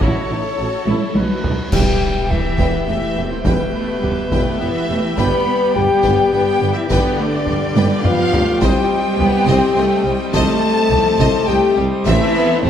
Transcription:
0.00 double bass section A1, tuba A1, french horn section A3 E4, viola section E4 A4, cello section F#4, trumpet C#5, violin section C#5 A5, taiko
0.29 tuba A1, double bass section A1, viola section D#4, cello section E4
0.57 tuba A1, double bass section A1, viola section E4, cello section F#4
0.85 tuba A1, double bass section A1, cello section E4, viola section E4, taiko high
1.14 double bass section B1, tuba B1, viola section C#4 F#4, cello section D#4, french horn section D#4, violin section B4, trumpet B4, taiko high
1.42 tuba B1, double bass section B1, viola section D#4, taiko low
1.71 tuba E1, double bass section E2, cello section G3, pipe organ B3 G4 E5 G5, french horn section G4, violin section B4 G5, flute G5, concert bass drum, taiko, crash
2.29 tuba E1, double bass section E2, cello section E3, viola section G3, french horn section E4, violin section G4 E5, flute E5, taiko low
2.58 tuba E1, double bass section E2, viola section B3, violin section B4 G5, taiko
2.87 tuba E1, double bass section E2, cello section E3, viola section A3, french horn section E4, violin section B4 E5 G5, flute E5
3.16 tuba E1, double bass section E2, violin section G4 E5
3.30 cello section C3, french horn section C4, violin section C5, flute C5
3.44 tuba E1, double bass section E2, cello section B2, viola section G3, french horn section B3, violin section B4 G5, flute B4, taiko
3.73 viola section A3
4.01 tuba E1, double bass section E2, viola section G3, violin section G4 E5, taiko low
4.31 tuba E1, double bass section E2, viola section A3, violin section B4 G5, taiko
4.59 tuba E1, double bass section E2, cello section E3, viola section B3, french horn section E4, violin section B4 E5 G5, flute E5
4.88 tuba E1, double bass section E2, viola section A3, violin section G4 E5
5.16 tuba G1, double bass section G2, viola section G3, pipe organ B3 G4 D5 G5, cello section B3, violin section B4 G5 B5, french horn section B4, flute B5, taiko
5.74 tuba G1, double bass section G2, cello section G3, viola section B3, violin section G4 D5 G5, french horn section G4, flute G5, taiko low
6.03 tuba G1, double bass section G2, violin section B4 G5, taiko
6.32 tuba G1, double bass section G2, cello section G3, french horn section G4, violin section B4 G5, flute G5
6.60 tuba G1, double bass section G2, violin section G4 D5
6.75 cello section E3, french horn section E4, violin section E5, flute E5
6.89 tuba G1, double bass section G2, cello section D3, viola section B3, french horn section D4, violin section B4 D5 G5, flute D5, taiko
7.19 viola section A3
7.46 tuba G1, double bass section G2, viola section G3, violin section G4 D5, taiko low
7.74 tuba G1, double bass section G2, violin section B4 G5, taiko high
8.03 tuba G1, double bass section G2, cello section F3, viola section B3, french horn section F4, violin section B4 F5 G5, flute F5, taiko low-mid
8.31 tuba G1, double bass section G2, viola section A3, violin section G4 D5, taiko low
8.60 double bass section C2, tuba C2, cello section G3, viola section G3, pipe organ C4 G4 C5 D#5, french horn section G4, violin section C5 D#5 G5, flute G5, taiko
9.18 double bass section C2, tuba C2, viola section B3, violin section G4 C5, taiko low
9.47 tuba C2, double bass section C2, viola section C4, violin section C5 D#5, taiko
9.75 tuba C2, double bass section C2, viola section A3, violin section C5 D#5
10.05 double bass section C2, tuba C2, viola section G3, violin section G4 C5
10.33 tuba C2, double bass section C2, cello section A3, french horn section A4, violin section C5 D#5 A5, flute A5, taiko
10.90 double bass section C2, tuba C2, viola section F3, violin section G4 C5, taiko low
11.19 double bass section C2, tuba C2, viola section G3, violin section C5 D#5, taiko
11.47 double bass section C2, tuba C2, cello section G3, viola section A3, french horn section G4, violin section C5 D#5 G5, flute G5
11.77 double bass section C2, tuba C2, viola section G3, violin section G4 C5
12.05 double bass section A1, tuba A1, cello section E3, viola section A3, french horn section E4, pipe organ A4 E5, violin section C5 E5, flute E5, taiko
12.35 viola section B3
12.62 double bass section A1, tuba A1, cello section C3, viola section A3, french horn section C4, violin section A4 C5, flute C5, taiko low

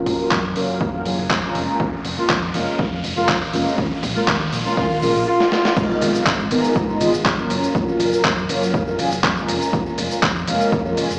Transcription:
Already playing: analog polysynth F#3 A#3 C#4 F4 A#4, riser
0.06 fingered electric bass F#1, kick, open hi-hat, shaker
0.19 analog polysynth F#3 A#3 C#4 F4 A#4, muted fingered electric bass stroke, shaker
0.31 fingered electric bass F#2, kick, clap
0.55 fingered electric bass F#1, analog polysynth F#3 A#3 C#4 F4 A#4, open hi-hat, shaker
0.69 shaker
0.81 fingered electric bass F#2, kick, shaker
0.94 analog polysynth F#3 A#3 C#4 F4 A#4
1.05 fingered electric bass F#1, analog polysynth F#3 A#3 C#4 F4 G#4, open hi-hat, shaker
1.19 fingered electric bass F#1, shaker
1.30 fingered electric bass F#2, kick, clap
1.43 analog polysynth G#3 A#3 C#4 F4 A#4
1.55 fingered electric bass F1, open hi-hat, shaker
1.68 shaker
1.80 fingered electric bass F2, kick, shaker
2.05 fingered electric bass F1, open hi-hat, shaker
2.17 analog polysynth G#3 A#3 C#4 F4 A#4, horn section F4, muted fingered electric bass stroke, shaker
2.29 fingered electric bass F2, kick, clap
2.54 fingered electric bass F1, analog polysynth G#3 A#3 C#4 F4 A#4, open hi-hat, shaker
2.68 shaker
2.79 fingered electric bass F2, kick, shaker
3.04 fingered electric bass F1, open hi-hat, shaker
3.17 fingered electric bass F1, analog polysynth G#3 A#3 C#4 F4 A#4, horn section F4, shaker
3.29 fingered electric bass F2, kick, clap
3.53 fingered electric bass F1, analog polysynth G#3 A#3 C#4 F4 A#4, open hi-hat, shaker
3.67 shaker
3.78 fingered electric bass D#2, kick, shaker
3.91 muted fingered electric bass stroke
4.03 fingered electric bass A#1, kick, open hi-hat, shaker
4.16 analog polysynth G#3 A#3 C#4 F4 A#4, horn section F4, muted fingered electric bass stroke, shaker
4.27 fingered electric bass D#2, kick, clap, shaker
4.53 fingered electric bass A#1, open hi-hat, shaker
4.65 analog polysynth G#3 A#3 C#4 F4 A#4, horn section F4, shaker
4.77 fingered electric bass D#2, analog polysynth G#3 A#3 C#4 F4 A#4, horn section F4, kick, shaker
5.02 fingered electric bass A#1, analog polysynth G#3 A#3 C#4 F4 A#4, horn section F4, open hi-hat, shaker
5.15 fingered electric bass A#1, shaker
5.27 horn section F4
5.40 snare
5.52 horn section F4, snare
5.65 snare
5.76 fingered electric bass G#2, analog polysynth G#3 B3 D#4 F4 A#4, kick, crash, impact, shaker
5.91 shaker
6.01 fingered electric bass G#1, open hi-hat, ride, shaker
6.14 analog polysynth G#3 B3 D#4 F4 A#4, muted fingered electric bass stroke, shaker
6.26 fingered electric bass G#2, kick, clap, shaker
6.39 shaker
6.51 fingered electric bass G#1, analog polysynth G#3 B3 D#4 F4 A#4, open hi-hat, ride, shaker
6.64 shaker
6.75 fingered electric bass G#2, kick, shaker
6.89 analog polysynth G#3 B3 D#4 F4 A#4, shaker
7.00 fingered electric bass G#1, analog polysynth G#3 B3 D#4 F4 G#4, open hi-hat, ride, shaker
7.14 fingered electric bass G#1, shaker
7.25 fingered electric bass G#2, kick, clap, shaker
7.38 analog polysynth F#3 A#3 C#4 F4 A#4, shaker
7.50 fingered electric bass F#1, open hi-hat, ride, shaker
7.63 shaker
7.75 fingered electric bass F#2, kick, shaker
7.88 muted fingered electric bass stroke, shaker
7.99 fingered electric bass F#1, open hi-hat, ride, shaker
8.12 analog polysynth F#3 A#3 C#4 F4 A#4, muted fingered electric bass stroke, shaker
8.24 fingered electric bass F#2, kick, clap, shaker
8.37 shaker
8.49 fingered electric bass F#1, analog polysynth F#3 A#3 C#4 F4 A#4, open hi-hat, ride, shaker
8.63 shaker
8.74 fingered electric bass F#2, kick, shaker
8.87 analog polysynth F#3 A#3 C#4 F4 A#4, shaker
8.98 fingered electric bass F#1, analog polysynth F#3 A#3 C#4 F4 G#4, open hi-hat, ride, shaker
9.11 fingered electric bass F#1, shaker
9.24 fingered electric bass F#2, kick, clap, shaker
9.36 analog polysynth G#3 A#3 C#4 F4 A#4, shaker
9.48 fingered electric bass F1, open hi-hat, ride, shaker
9.62 shaker
9.73 fingered electric bass F2, kick, shaker
9.86 shaker
9.98 fingered electric bass F1, open hi-hat, ride, shaker
10.11 analog polysynth G#3 A#3 C#4 F4 A#4, muted fingered electric bass stroke, shaker
10.23 fingered electric bass F2, kick, clap, shaker
10.36 shaker
10.47 fingered electric bass F1, analog polysynth G#3 A#3 C#4 F4 A#4, open hi-hat, ride, shaker
10.61 shaker
10.72 fingered electric bass F2, kick, shaker
10.85 analog polysynth G#3 A#3 C#4 F4 A#4, shaker
10.97 fingered electric bass F1, analog polysynth G#3 A#3 C#4 F4 G#4, open hi-hat, ride, shaker
11.10 fingered electric bass F1, shaker

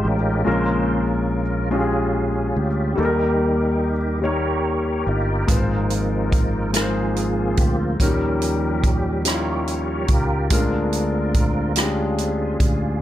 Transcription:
Already playing: grand piano G#3 D#4 F4 G4, tonewheel organ G#3 D#4 G4
0.05 fingered electric bass A1, tonewheel organ C#4 F4 A#4
0.45 fingered electric bass A#1, grand piano A#2 G#3 C#4 F4 A#4, tonewheel organ C#3 G#3 C5
1.71 grand piano G#3 C#4 F4 G4, tonewheel organ C#4 F4 G#4
1.80 grand piano G#4
2.56 fingered electric bass D2, tonewheel organ G4
2.95 fingered electric bass D#2, grand piano D#3 G3 A#3 D#4 A4, tonewheel organ D#3 G3 A#3 D#4 G4 A#4
3.05 grand piano A#4
4.22 grand piano G3 A#3 D#4 C#5, tonewheel organ G4 A#4 C#5
5.07 fingered electric bass G1, tonewheel organ D#4 F4 A#4
5.47 fingered electric bass G#1, grand piano G#2 G#3 D#4 F4 B4, tonewheel organ F3 A#3 C4, kick, closed hi-hat
5.57 grand piano C5
5.90 closed hi-hat
6.32 kick, closed hi-hat
6.73 grand piano G#3 D#4 F4 A#4, tonewheel organ C4, cross-stick, closed hi-hat
6.77 tonewheel organ F4 G#4
6.82 grand piano C5
7.16 closed hi-hat
7.57 fingered electric bass D2, tonewheel organ G4, kick, closed hi-hat
8.00 fingered electric bass D#2, grand piano D#3 F#3 C#4 D#4 A#4, tonewheel organ F3 G3 C#4 G4 A#4, kick, closed hi-hat
8.06 grand piano G3
8.42 closed hi-hat
8.83 kick, closed hi-hat
9.25 grand piano G3 C#4 D#4 E4, tonewheel organ G4 A#4 C#5, cross-stick, closed hi-hat
9.34 grand piano F4
9.67 tonewheel organ F3 G3 C#4, closed hi-hat
10.08 fingered electric bass C#2, tonewheel organ F4 A#4, kick, closed hi-hat
10.50 fingered electric bass D2, tonewheel organ D3 G#3 C4, grand piano D3 G#3 C#4 F4 A#4, kick, closed hi-hat
10.58 grand piano D4
10.93 closed hi-hat
11.34 kick, closed hi-hat
11.76 grand piano G#3 C#4 F4 G4, tonewheel organ F4 G#4, cross-stick, closed hi-hat
11.84 grand piano D4
12.18 tonewheel organ D3 G#3 C4, closed hi-hat
12.60 fingered electric bass D2, kick, closed hi-hat

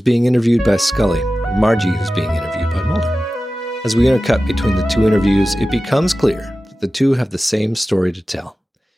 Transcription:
0.58 analog synth bass G#1, synth texture B4, soft synth lead C#5
0.92 analog synth bass G#1
1.01 soft synth lead B4
1.13 analog synth bass G#1
1.22 analog synth bass G#1
1.44 soft synth lead F#5
1.56 analog synth bass F#1
1.77 analog synth bass G#2
2.07 soft synth lead D#5
2.29 analog synth bass E2, soft synth lead E5
2.62 analog synth bass E2
2.71 soft synth lead D#5
2.83 analog synth bass E2
2.92 analog synth bass E2
3.14 soft synth lead C#5
3.35 soft synth lead B4
3.99 analog synth bass C#2, vibraphone G#3
4.20 vibraphone G#3
4.32 analog synth bass C#2, vibraphone F#3
4.42 vibraphone C#4
4.53 analog synth bass C#2, vibraphone G#3
4.63 analog synth bass C#2, soft synth lead D#5
4.75 vibraphone G#3
4.84 vibraphone G#3, soft synth lead E5
4.96 analog synth bass B1, vibraphone D#4
5.05 vibraphone G#3
5.17 analog synth bass G#1
5.27 vibraphone F#3, soft synth lead G#5
5.38 vibraphone G#4
5.48 vibraphone G#3
5.69 analog synth bass A1, vibraphone G#3, soft synth lead F#5
5.81 vibraphone F#3
5.90 vibraphone C#4, soft synth lead E5
6.02 analog synth bass A1, vibraphone G#3
6.23 analog synth bass A1, vibraphone G#3
6.33 analog synth bass A1, vibraphone G#3
6.45 vibraphone D#4
6.54 vibraphone G#3
6.75 vibraphone B3
6.87 analog synth bass C#2, vibraphone G#3
6.97 vibraphone D#4
7.18 vibraphone B3
7.30 analog synth bass E1, vibraphone G#3

